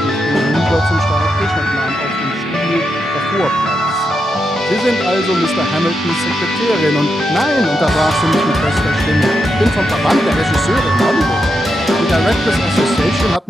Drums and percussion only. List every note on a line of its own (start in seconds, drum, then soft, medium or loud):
0.34 snare medium
0.54 mid tom loud
0.66 floor tom medium
7.88 kick loud
7.88 crash loud
8.11 ride medium
8.32 snare loud
8.32 ride loud
8.54 kick medium
8.54 ride medium
8.77 kick loud
8.77 ride loud
8.99 kick medium
8.99 ride medium
9.22 snare loud
9.22 ride loud
9.44 kick medium
9.44 ride medium
9.66 kick loud
9.66 ride loud
9.89 ride medium
10.10 snare loud
10.10 ride loud
10.32 kick medium
10.32 ride medium
10.54 kick loud
10.54 ride loud
10.76 kick medium
10.76 ride medium
10.99 snare loud
10.99 ride loud
11.21 kick medium
11.21 ride medium
11.43 kick loud
11.43 ride loud
11.65 ride loud
11.87 snare loud
11.87 ride loud
12.09 kick medium
12.09 ride medium
12.31 kick loud
12.31 ride loud
12.54 kick medium
12.54 ride medium
12.76 snare loud
12.76 ride loud
12.97 kick medium
12.97 ride medium
13.20 kick loud
13.20 ride loud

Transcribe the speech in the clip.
Ich ging hinüber zum Schreibtisch und nahm auf dem Stuhl davor Platz. Sie sind also Mr. Hamiltons Sekretärin und nein, unterbrach sie mich mit fester Stimme. Ich bin vom Verband der Regisseure in Hollywood. Die Directors Association hat